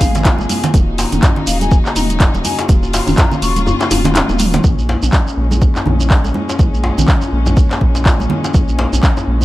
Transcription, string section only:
0.00 0.70 C3 medium
0.00 0.70 G#3 medium
0.00 0.72 G#4 medium
0.74 4.60 C#3 medium
0.74 4.60 F#3 medium
0.74 2.67 D#4 medium
2.69 4.62 F4 loud
4.64 9.44 A#2 medium
4.64 9.44 G#3 medium
4.64 9.44 C#4 medium

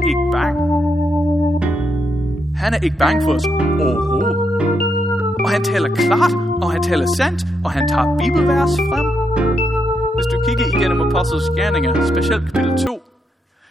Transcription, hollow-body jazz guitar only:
1.62 2.36 E3 medium
1.62 2.36 G#3 medium
1.62 2.36 D4 medium
1.62 2.36 F#4 medium
3.59 3.96 D#3 soft
3.59 3.96 G3 medium
3.59 3.96 D4 medium
3.59 3.96 F4 medium
4.60 4.76 D#3 medium
4.60 4.77 G3 medium
4.60 4.77 D4 soft
4.60 4.77 F4 medium
5.98 6.34 G3 medium
5.98 6.35 C#4 medium
5.98 6.35 F4 medium
8.36 8.73 D3 soft
8.36 8.73 G3 soft
8.36 8.74 C4 soft
8.36 8.74 F4 soft
9.36 9.53 D3 medium
9.36 9.54 G3 medium
9.36 9.54 C4 medium
9.36 9.54 F4 medium
10.75 11.11 G#3 medium
10.75 11.12 C#4 medium
10.75 11.12 F4 medium
11.95 12.31 D#3 medium
11.95 12.31 G3 medium
11.95 12.31 C#4 medium
11.95 12.32 F4 medium
12.54 12.87 F3 medium
12.54 12.87 A3 medium
12.54 12.87 D4 medium
12.54 12.87 G4 medium

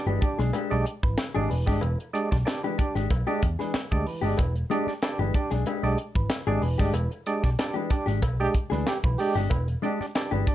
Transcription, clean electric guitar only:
0.07 0.24 G#3 medium
0.07 0.23 D4 medium
0.07 0.23 G4 medium
0.39 0.52 G#3 medium
0.39 0.51 D4 medium
0.39 0.51 G#4 medium
0.54 0.71 G#3 medium
0.54 0.72 D4 medium
0.54 0.72 G4 medium
1.35 1.51 G#3 medium
1.35 1.51 D4 medium
1.35 1.51 G#4 medium
1.67 1.80 G#3 medium
1.67 1.80 D4 medium
1.67 1.79 G4 medium
2.64 2.80 G#3 medium
2.64 2.80 D4 medium
2.64 2.79 G4 medium
2.95 3.08 G#3 medium
2.95 3.08 D4 medium
2.95 3.08 G4 medium
3.27 3.44 G#3 medium
3.27 3.43 D4 medium
3.27 3.43 G4 medium
3.59 3.72 G#3 medium
3.59 3.72 D4 medium
3.59 3.71 G#4 medium
4.21 4.39 G#3 medium
4.21 4.39 D4 medium
4.21 4.38 G4 medium
4.70 4.88 G#3 medium
4.70 4.88 D4 medium
4.70 4.88 G4 medium
5.19 5.36 G#3 medium
5.19 5.35 D4 medium
5.19 5.35 G4 medium
5.51 5.64 G#3 medium
5.51 5.64 D4 medium
5.51 5.63 G#4 medium
5.66 5.84 G#3 medium
5.66 5.84 D4 medium
5.66 5.85 G4 medium
6.47 6.64 G#3 medium
6.47 6.64 D4 medium
6.47 6.63 G#4 loud
6.78 6.92 G#3 soft
6.78 6.92 D4 soft
6.78 6.91 G4 medium
7.74 7.92 G#3 medium
7.74 7.91 D4 medium
7.74 7.91 G4 medium
8.06 8.20 G#3 medium
8.06 8.20 D4 medium
8.06 8.19 G4 medium
8.70 8.87 G#3 medium
8.70 8.87 D4 medium
8.70 8.87 G#4 medium
9.35 9.52 G#3 medium
9.35 9.52 D4 medium
9.35 9.51 G4 medium
9.82 10.00 G#3 medium
9.82 10.01 D4 medium
9.82 10.01 G4 medium
10.31 10.48 G#3 medium
10.31 10.47 D4 medium
10.31 10.47 G4 medium

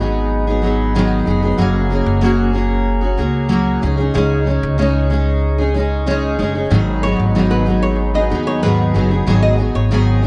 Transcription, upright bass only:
0.00 1.23 G#1 loud
1.27 1.56 F1 medium
1.58 2.03 F#1 loud
2.06 3.14 F#1 loud
3.19 3.79 C#2 medium
3.83 4.12 C#2 loud
4.15 4.59 C#2 loud
4.63 6.35 C#2 loud
6.39 6.69 F#1 medium
6.71 7.15 G#1 loud
7.19 8.27 G#1 loud
8.31 8.91 D#2 loud
8.95 9.25 F#1 loud
9.27 9.71 G#1 loud
9.75 10.27 G#1 loud

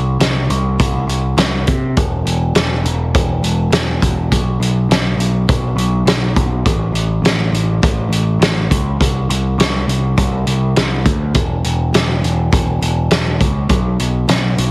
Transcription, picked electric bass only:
0.00 0.18 C2 medium
0.20 0.47 C2 medium
0.50 0.77 C2 medium
0.80 1.06 C2 medium
1.07 1.35 C2 medium
1.37 1.65 C2 loud
1.68 1.95 C3 medium
1.97 2.24 E1 medium
2.25 2.53 E1 medium
2.55 2.82 E1 medium
2.84 3.11 E1 medium
3.14 3.41 E1 medium
3.43 3.70 E1 medium
3.71 3.99 E1 medium
4.02 4.29 E1 medium
4.31 4.59 B1 medium
4.60 4.87 B1 medium
4.89 5.17 B1 medium
5.17 5.45 B1 medium
5.49 5.75 B1 medium
5.76 6.04 B1 medium
6.05 6.33 B1 medium
6.36 6.63 B1 medium
6.65 6.92 A1 medium
6.92 7.21 A1 medium
7.22 7.50 A1 medium
7.51 7.79 A1 medium
7.83 8.08 A1 medium
8.09 8.37 A1 medium
8.40 8.67 A1 medium
8.70 8.97 C#2 medium
9.00 9.27 C2 medium
9.29 9.56 C2 medium
9.58 9.85 C2 medium
9.87 10.15 C2 medium
10.17 10.44 C2 loud
10.47 10.74 C2 medium
10.77 11.04 C2 medium
11.05 11.33 D2 medium
11.34 11.61 E1 medium
11.64 11.91 E1 medium
11.93 12.20 E1 medium
12.23 12.50 E1 medium
12.52 12.79 E1 medium
12.82 13.09 E1 medium
13.11 13.38 E1 medium
13.41 13.68 C#2 medium
13.69 13.97 B1 medium
14.00 14.27 B1 medium
14.28 14.55 B1 medium
14.58 14.70 B1 medium

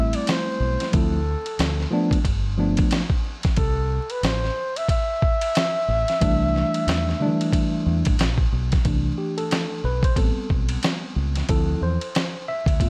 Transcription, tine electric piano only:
0.00 0.88 G3 medium
0.00 0.88 A3 medium
0.00 0.89 C4 medium
0.00 0.89 E4 medium
0.92 1.18 F3 medium
0.92 1.18 A3 medium
0.92 1.19 C4 medium
0.92 1.19 E4 medium
1.91 2.17 F3 medium
1.91 2.17 A3 medium
1.91 2.17 B3 medium
1.91 2.18 D4 loud
2.57 2.99 F3 medium
2.57 2.99 A3 medium
2.57 2.99 B3 medium
2.57 3.00 D4 medium
6.21 7.14 E3 medium
6.21 7.15 G3 medium
6.21 7.15 A3 medium
6.21 7.15 D4 medium
7.20 7.28 D3 medium
7.20 8.14 G3 medium
7.20 8.14 A3 medium
7.20 8.15 D4 medium
7.26 8.17 E3 medium
8.85 9.80 E3 medium
8.85 9.80 A3 soft
8.85 9.80 D4 medium
9.18 9.38 G4 medium
9.38 9.85 A4 medium
9.85 10.04 B4 medium
10.05 10.18 C5 loud
10.17 11.45 G3 medium
10.17 11.45 B3 soft
10.17 11.45 C4 medium
10.17 10.48 A4 medium
11.49 11.95 F3 medium
11.49 11.95 C4 medium
11.49 11.96 E4 medium
11.49 11.83 A4 medium
11.83 12.50 C5 medium
12.48 12.89 E5 loud
12.81 12.89 A3 soft
12.81 12.89 B3 soft
12.81 12.89 F4 medium

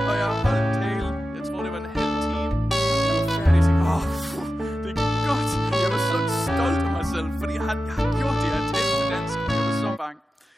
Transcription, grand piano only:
0.08 0.38 E3 medium
0.08 0.39 E4 medium
0.08 0.39 E5 medium
0.45 0.76 C#3 medium
0.45 0.76 C#4 loud
0.45 0.76 C#5 loud
0.83 0.98 G3 medium
0.83 0.98 G4 medium
0.83 0.99 G5 medium
1.02 1.32 C#4 medium
1.02 1.32 C#5 medium
1.02 1.33 C#6 medium
1.39 1.55 D4 medium
1.39 1.55 D5 medium
1.39 1.55 D6 medium
1.58 1.89 A3 medium
1.58 1.89 A4 medium
1.58 1.89 A5 medium
1.95 2.11 D4 medium
1.95 2.11 D5 medium
1.95 2.11 D6 medium
2.14 2.29 D4 medium
2.14 2.30 D5 medium
2.14 2.30 D6 medium
2.33 2.64 D4 medium
2.33 2.64 D5 medium
2.33 2.64 D6 medium
2.71 2.86 G3 medium
2.71 2.86 G4 medium
2.71 2.86 G5 medium
2.89 3.05 C#3 medium
2.89 3.05 C#4 medium
2.89 3.05 C#5 medium
3.09 3.39 E3 medium
3.09 3.39 E4 medium
3.09 3.40 E5 medium
3.46 3.77 C#3 loud
3.46 3.77 C#4 medium
3.46 3.77 C#5 loud
3.84 3.99 G3 medium
3.84 3.99 G4 medium
3.84 4.00 G5 medium
4.03 4.33 C#4 medium
4.03 4.33 C#5 medium
4.03 4.34 C#6 medium
4.40 4.55 D4 medium
4.40 4.55 D5 medium
4.40 4.56 D6 medium
4.59 4.90 A3 medium
4.59 4.90 A4 medium
4.59 4.90 A5 medium
4.96 5.12 D4 medium
4.96 5.12 D5 medium
4.96 5.12 D6 medium
5.16 5.31 D4 medium
5.16 5.31 D5 medium
5.16 5.31 D6 medium
5.34 5.65 D4 medium
5.34 5.65 D5 medium
5.34 5.65 D6 medium
5.72 5.87 G3 medium
5.72 5.87 G4 medium
5.72 5.88 G5 medium
5.91 6.06 C#3 medium
5.91 6.06 C#4 medium
5.91 6.06 C#5 medium
6.09 6.40 E3 medium
6.09 6.40 E4 medium
6.09 6.40 E5 medium
6.47 6.77 C#3 loud
6.47 6.78 C#4 loud
6.47 6.78 C#5 loud
6.84 7.00 G3 medium
6.84 7.00 G4 medium
6.84 7.00 G5 medium
7.03 7.34 C#4 medium
7.03 7.34 C#5 medium
7.03 7.34 C#6 medium
7.41 7.56 D4 medium
7.41 7.56 D5 medium
7.41 7.57 D6 medium
7.60 7.91 A3 medium
7.60 7.91 A4 medium
7.60 7.91 A5 medium
7.97 8.13 D4 medium
7.97 8.13 D5 medium
7.97 8.13 D6 medium
8.16 8.31 D4 medium
8.16 8.32 D5 medium
8.16 8.32 D6 medium
8.35 8.66 D4 medium
8.35 8.66 D5 medium
8.35 8.66 D6 medium
8.72 8.88 G3 medium
8.72 8.88 G4 medium
8.72 8.88 G5 medium
8.92 9.07 C#3 medium
8.92 9.07 C#4 medium
8.92 9.07 C#5 medium
9.10 9.41 E3 medium
9.10 9.41 E4 medium
9.10 9.41 E5 medium
9.48 9.79 C#3 medium
9.48 9.79 C#4 loud
9.48 9.79 C#5 medium
9.85 9.98 G3 medium
9.85 9.98 G4 medium
9.85 9.98 G5 medium

